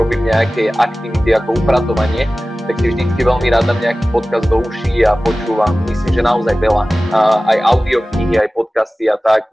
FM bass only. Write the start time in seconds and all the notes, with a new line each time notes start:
0.12 G1
0.32 G2
1.14 G1
1.55 G1
1.76 D2
1.96 D2
2.18 G1
2.79 F2
3.00 F2
3.20 G1
3.41 G1
3.61 G2
4.43 G1
4.84 F1
5.67 F2
5.87 F1
6.08 F1
6.49 F1
6.69 F1
6.90 F2
7.72 F1
8.13 F1
8.34 D2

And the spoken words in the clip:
robím nejaké aktivity ako upratovanie, tak si vždycky veľmi rád dám nejaký podcast do uší a počúvam, myslím, že naozaj veľa aj audioknihy, aj podcasty a tak.